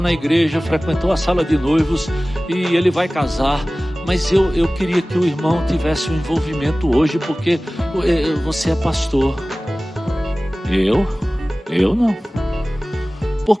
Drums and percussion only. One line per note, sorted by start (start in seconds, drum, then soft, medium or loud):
0.08 mid tom medium
0.08 shaker medium
0.24 mid tom medium
0.24 shaker loud
0.36 mid tom medium
0.36 shaker medium
0.53 mid tom medium
0.53 shaker medium
0.65 floor tom loud
0.65 shaker soft
0.81 floor tom medium
0.81 shaker medium
0.93 kick loud
0.93 shaker medium
1.10 shaker soft
1.22 shaker medium
1.39 cross-stick medium
1.39 shaker loud
1.50 kick loud
1.50 shaker medium
1.67 shaker medium
1.79 kick loud
1.79 cross-stick loud
1.79 open hi-hat medium
1.79 shaker medium
1.96 shaker loud
2.07 shaker medium
2.25 shaker soft
2.36 cross-stick medium
2.36 shaker medium
2.52 cross-stick loud
2.52 shaker loud
2.65 cross-stick medium
2.65 clap loud
2.65 shaker medium
2.81 mid tom medium
2.81 shaker medium
2.94 open hi-hat medium
2.94 shaker soft
3.10 cross-stick medium
3.10 shaker loud
3.22 kick loud
3.22 shaker medium
3.39 shaker soft
3.50 shaker medium
3.67 cross-stick medium
3.67 shaker loud
3.79 kick loud
3.79 shaker medium
3.95 shaker medium
4.07 open hi-hat medium
4.07 shaker medium
4.24 shaker loud
4.36 kick medium
4.36 shaker medium
4.53 shaker soft
4.64 kick medium
4.64 cross-stick medium
4.64 shaker medium
4.80 cross-stick medium
4.80 shaker loud
4.93 cross-stick loud
4.93 clap loud
4.93 shaker medium
5.10 mid tom medium
5.10 shaker medium
5.22 open hi-hat medium
5.22 shaker medium
5.38 cross-stick loud
5.38 shaker loud
5.50 kick loud
5.50 shaker medium
5.67 shaker soft
5.79 shaker medium
5.96 cross-stick medium
5.96 shaker medium
6.07 kick loud
6.07 shaker medium
6.24 shaker medium
6.36 kick loud
6.36 cross-stick loud
6.36 open hi-hat medium
6.36 shaker medium
6.53 shaker loud
6.64 shaker medium
6.82 shaker soft
6.93 cross-stick loud
6.93 shaker medium
7.09 cross-stick loud
7.09 shaker loud
7.22 cross-stick loud
7.22 clap loud
7.22 shaker medium
7.39 mid tom medium
7.39 shaker medium
7.51 open hi-hat medium
7.51 shaker soft
7.67 cross-stick loud
7.67 shaker loud
7.79 kick loud
7.79 shaker medium
7.96 shaker soft
8.07 shaker medium
8.24 cross-stick medium
8.24 shaker loud
8.36 kick loud
8.36 shaker medium
8.52 shaker medium
8.64 open hi-hat medium
8.64 shaker medium
8.81 shaker loud
8.93 kick loud
8.93 shaker medium
9.11 shaker soft
9.21 kick loud
9.21 cross-stick loud
9.21 shaker medium
9.38 cross-stick loud
9.38 shaker loud
9.51 cross-stick loud
9.51 clap loud
9.51 shaker medium
9.67 mid tom medium
9.67 shaker medium
9.79 mid tom medium
9.79 open hi-hat medium
9.79 shaker soft
9.96 cross-stick medium
9.96 mid tom medium
9.96 shaker medium
10.08 kick loud
10.08 shaker medium
10.36 shaker medium
10.53 cross-stick medium
10.53 shaker medium
10.65 kick loud
10.65 shaker medium
10.93 cross-stick medium
10.93 shaker medium
11.10 shaker medium
11.22 kick loud
11.22 shaker medium
11.50 cross-stick medium
11.50 shaker medium
11.66 cross-stick medium
11.66 shaker medium
11.79 kick loud
11.79 cross-stick medium
11.79 shaker medium
12.08 shaker soft
12.24 cross-stick medium
12.24 shaker medium
12.36 kick loud
12.36 shaker medium
12.65 shaker medium
12.82 cross-stick medium
12.82 shaker medium
12.93 kick loud
12.93 shaker medium
13.21 shaker soft
13.39 shaker medium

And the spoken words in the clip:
na igreja, frequentou a sala de noivos e ele vai casar. Mas eu, eu queria que o irmão tivesse um envolvimento hoje, porque você é pastor. Eu? Eu não. Por